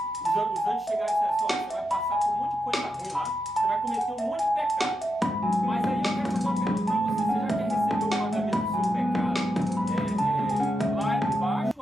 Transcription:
Already playing: B5
0.15 closed hi-hat
0.25 A5, closed hi-hat
0.56 G#5, closed hi-hat
0.67 F#5
0.87 E5, closed hi-hat
1.08 G#5, closed hi-hat
1.29 A5
1.39 closed hi-hat
1.49 F#5, snare
1.70 E5, closed hi-hat
1.91 B5, closed hi-hat
2.12 G#5
2.21 closed hi-hat
2.73 snare
2.94 closed hi-hat
2.99 closed hi-hat
3.05 closed hi-hat
3.10 closed hi-hat
3.15 B5
3.25 closed hi-hat
3.46 closed hi-hat
3.56 A5, closed hi-hat
3.87 G#5, closed hi-hat
3.94 F#5, closed hi-hat
4.01 closed hi-hat
4.18 E5, closed hi-hat
4.39 G#5, closed hi-hat
4.60 A5
4.70 closed hi-hat
4.81 F#5, snare
5.01 E5, closed hi-hat
5.22 G#1 G#2 B5, kick, closed hi-hat
5.42 F#3 G#5
5.53 closed hi-hat
5.63 B3
5.84 G#1, kick
6.05 G#2, snare
6.15 D#2
6.25 G#1 F#3, kick, closed hi-hat
6.30 closed hi-hat
6.36 closed hi-hat
6.41 closed hi-hat
6.46 B5
6.56 closed hi-hat
6.67 A1 G#3, kick
6.77 closed hi-hat
6.87 A2 A5, closed hi-hat
7.08 A1 G#3
7.18 G#5, closed hi-hat
7.29 C#4 F#5
7.49 A1 E5, kick, closed hi-hat
7.70 A2 G#5, closed hi-hat
7.91 A1 G#3 A5, kick
8.01 closed hi-hat
8.12 F#5, snare
8.32 A3 E5, closed hi-hat
8.53 G#1 G#2 B5, kick, closed hi-hat
8.74 B2 F#3 G#5
8.84 G#1, closed hi-hat
8.94 B3
9.15 G#1, kick
9.36 D#2 G#2, snare
9.56 G#2 F#3, kick, closed hi-hat
9.62 closed hi-hat
9.67 closed hi-hat
9.72 closed hi-hat
9.77 B5
9.87 closed hi-hat
9.98 C#2 G#3, kick
10.08 closed hi-hat
10.18 C#3 A5, closed hi-hat
10.29 C#3
10.39 C#2 G#3
10.49 G#5, closed hi-hat
10.56 C#4 F#5, closed hi-hat
10.63 closed hi-hat
10.80 C#2 E5, kick, closed hi-hat
11.01 C#3 G#5, closed hi-hat
11.22 C#2 G#3 A5, kick
11.32 closed hi-hat
11.43 F#5
11.63 B3 E5

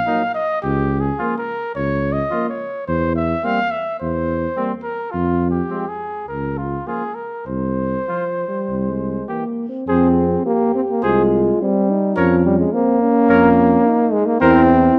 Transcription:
Already playing: F5
0.07 F#3 A#3 D#4
0.35 D#5
0.62 C#2 G4
1.00 G#4
1.19 F3 A#3 F4
1.38 A#4
1.75 C#2 C#5
2.13 D#5
2.31 F3 A#3 F4
2.49 C#5
2.88 E2 C5
3.16 E5
3.43 G3 A#3 C4 F5
3.71 E5
4.00 E2 C5
4.56 G3 A#3 C4
4.83 A#4
5.11 F2 F4
5.51 G4
5.69 F3 G#3 C4
5.89 G#4
6.28 C#2 A#4
6.58 F4
6.86 F3 A#3 F4 G#4
7.15 A#4
7.47 C2 C5
8.07 F3 F4
8.48 G3
8.69 C2
8.89 G#3
9.28 E3 A#3 G4
9.69 C4
9.88 F2 C4 G#4 C5
10.46 A#3 G4
10.75 C4
10.90 A#3
11.03 C2 G#3 F4 G#4 C5
11.62 G3 C4
11.90 D#4
12.16 F2 F3 C#4 A#4 C#5
12.46 G3
12.59 G#3
12.73 A#3 C4
13.02 C#4
13.29 F2 A#4 C#5
13.86 D#4
14.13 G#3
14.26 A#3
14.40 E2 C4 E4 A#4 C5

